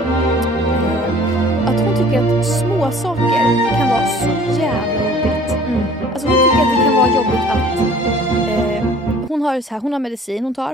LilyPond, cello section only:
\new Staff \with { instrumentName = "Cello section" } { \time 3/4 \key bes \major \tempo 4 = 117 \tuplet 3/2 { c'4 bes8~ bes8 a16 g8. } a4 | a4 bes4 r4 | bes4 g4 f8. ees16~ | ees2~ ees8 r8 |
c'8 bes8 a4 g8. f16~ | f2~ f8 r8 | }